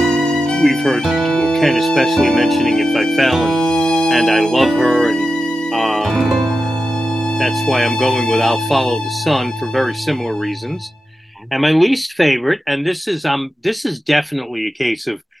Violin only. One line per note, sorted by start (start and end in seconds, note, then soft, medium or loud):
0.00 0.48 B5 loud
0.48 1.05 G5 loud
1.03 1.12 A5 medium
1.11 1.19 B5 medium
1.17 2.74 A5 medium
2.72 3.33 G5 loud
3.31 4.58 G#5 loud
4.59 6.01 B5 medium
6.04 10.79 A5 medium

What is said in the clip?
we've heard well Ken especially mentioning if I fell and and I love her and um that's why I'm going with I'll follow the sun for very similar reasons. And my least favorite, and this is um this is definitely a case of